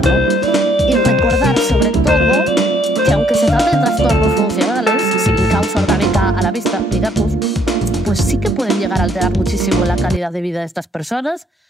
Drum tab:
HH |x-xxx-xxx-oxxxxx|x-xxx-xxx-oxxxxx|xxxxxxxxxxoxx-xx|x-xxx-xxx-oxxxxx|
SD |---oo--o---oo---|----o--o---oo-o-|---oo--o---ooooo|----o--o---oo-o-|
BD |o-----o--oo--o-o|o-------o--o----|o--------oo-----|o-------o--o----|

HH |x-xxx-xxx-oxxxxx|
SD |---oo--o---oo---|
BD |o-----o--oo--o-o|